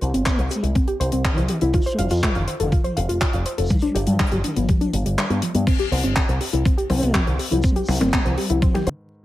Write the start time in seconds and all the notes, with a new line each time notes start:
0.01 C2 C5, closed hi-hat
0.14 G1 C4, closed hi-hat
0.26 C4, kick, clap, closed hi-hat
0.38 C2 C5, closed hi-hat
0.51 G4, closed hi-hat
0.63 C2 E4, closed hi-hat
0.75 C4, kick, closed hi-hat
0.88 G4, closed hi-hat
1.00 C2 C5, closed hi-hat
1.12 C2 C4, closed hi-hat
1.25 kick, clap, closed hi-hat
1.37 C2 C5, closed hi-hat
1.48 G4, closed hi-hat
1.61 C2 E4, closed hi-hat
1.74 F4, kick, closed hi-hat
1.86 C5, closed hi-hat
1.98 F1 F5, closed hi-hat
2.11 F2 F4, closed hi-hat
2.23 F4, kick, clap, closed hi-hat
2.35 F1 F5, closed hi-hat
2.48 C5, closed hi-hat
2.60 F1 A4, closed hi-hat
2.72 F4, kick, closed hi-hat
2.84 C5, closed hi-hat
2.97 F1 F5, closed hi-hat
3.09 F1 F4, closed hi-hat
3.21 F4, kick, clap, closed hi-hat
3.33 F1 F5, closed hi-hat
3.46 C5, closed hi-hat
3.58 F1 A4, closed hi-hat
3.70 G3, kick, closed hi-hat
3.82 D4, closed hi-hat
3.95 G1 G4, closed hi-hat
4.07 G2 G3, closed hi-hat
4.19 G3, kick, clap, closed hi-hat
4.32 G1 G4, closed hi-hat
4.44 D4, closed hi-hat
4.56 G1 B3, closed hi-hat
4.69 G3, kick, closed hi-hat
4.81 D4, closed hi-hat
4.93 G1 G3, closed hi-hat
5.05 G1 G3, closed hi-hat
5.18 G3, clap, closed hi-hat
5.30 G2 B3, closed hi-hat
5.42 F3, closed hi-hat
5.55 G2 B3, closed hi-hat
5.67 C4, kick, closed hi-hat, crash
5.79 G4, closed hi-hat
5.92 C2 C5, open hi-hat
6.03 G1 C4, closed hi-hat
6.16 C4, kick, clap, closed hi-hat
6.28 C2 C5, closed hi-hat
6.41 G4, open hi-hat
6.53 C2 E4, closed hi-hat
6.65 C4, kick, closed hi-hat
6.77 G4, closed hi-hat
6.90 C2 C5, open hi-hat, high tom
7.02 C2 C4, closed hi-hat
7.14 C4, kick, clap, closed hi-hat
7.27 C2 C5, closed hi-hat
7.39 G4, open hi-hat
7.51 C2 E4, closed hi-hat
7.64 C4, kick, closed hi-hat
7.76 G4, closed hi-hat
7.88 C2 C5, open hi-hat, high tom
8.00 G1 C4, closed hi-hat, high tom
8.13 kick, clap, closed hi-hat
8.25 C2 C5, closed hi-hat
8.38 G4, open hi-hat
8.50 C2 E4, closed hi-hat
8.62 C4, kick, closed hi-hat
8.74 G4, closed hi-hat, high tom